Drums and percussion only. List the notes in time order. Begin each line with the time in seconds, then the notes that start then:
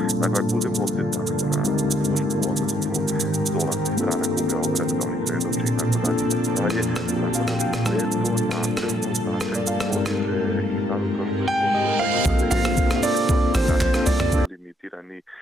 0.09 shaker
0.23 shaker
0.35 shaker
0.49 shaker
0.62 shaker
0.75 shaker
0.87 shaker
1.13 shaker
1.27 shaker
1.39 shaker
1.53 shaker
1.65 shaker
1.78 shaker
1.91 shaker
2.05 shaker
2.17 shaker
2.30 shaker
2.43 shaker
2.57 shaker
2.69 shaker
2.82 shaker
2.95 shaker
3.08 shaker
3.20 shaker
3.34 shaker
3.46 shaker
3.60 shaker
3.72 shaker
3.86 shaker
3.98 shaker
4.12 shaker
4.24 shaker
4.38 shaker
4.50 shaker
4.64 shaker
4.76 shaker
4.89 shaker
5.01 shaker
5.27 shaker
5.41 shaker
5.53 shaker
5.67 shaker
5.79 shaker
5.93 shaker
6.05 shaker
6.18 shaker
6.31 shaker
6.44 shaker
6.57 shaker
6.70 cross-stick, shaker
6.83 shaker
6.96 cross-stick, shaker
7.09 shaker
7.34 shaker
7.48 cross-stick, shaker
7.60 shaker
7.74 cross-stick, shaker
7.86 cross-stick, shaker
7.99 shaker
8.12 shaker
8.25 shaker
8.38 shaker
8.51 cross-stick, shaker
8.63 shaker
8.77 cross-stick, shaker
8.89 shaker
9.02 shaker
9.15 shaker
9.41 cross-stick, shaker
9.55 shaker
9.67 shaker
9.80 cross-stick, shaker
9.93 shaker
10.06 cross-stick, shaker
12.26 kick, shaker
12.39 shaker
12.51 open hi-hat, shaker
12.65 cross-stick, shaker
12.77 kick, shaker
12.91 cross-stick, shaker
13.03 open hi-hat, shaker
13.16 shaker
13.29 kick, shaker
13.55 cross-stick, open hi-hat, shaker
13.68 kick, shaker
13.80 kick, clap, shaker
13.94 cross-stick, shaker
14.06 open hi-hat, shaker
14.20 cross-stick, mid tom, shaker
14.32 kick, shaker